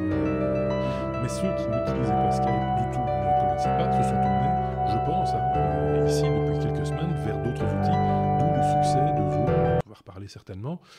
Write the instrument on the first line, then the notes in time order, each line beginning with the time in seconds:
harp
Already playing: F#2 C#4 D#4 C#5 D#5 B5
0.11 C2 D5
0.25 E5
0.41 D5
0.55 E5
0.70 B5
0.85 E5
1.00 E4
1.14 E5
1.29 D5
1.44 E5
1.59 E4
1.72 E5
1.87 C2 D5
2.03 F#5
2.17 D5
2.32 F#5
2.47 B5
2.61 F#5
2.76 F#4
2.91 F#5
3.07 D5
3.22 F#5
3.37 F#4
3.49 F#5
3.64 C2 E5
3.80 F#5
3.95 E5
4.11 F#5
4.25 B5
4.40 F#5
4.57 F#4
4.72 F#5
4.89 E5
5.06 F#5
5.22 F#4
5.38 F#5
5.54 D2 E5
5.70 G5
5.88 E5
6.06 G5
6.23 C6
6.41 G5
6.58 G4
6.76 G5
6.92 E5
7.09 G5
7.26 G4
7.45 G5
7.59 G1 G2 D5
7.78 F#5
7.83 D3
7.93 B5
8.09 D5
8.23 F#5
8.39 D5
8.54 F#5
8.68 D5
8.85 F#4
8.99 G4
9.16 F#4
9.32 D5
9.47 E1 E2 D5
9.65 G5
9.70 B2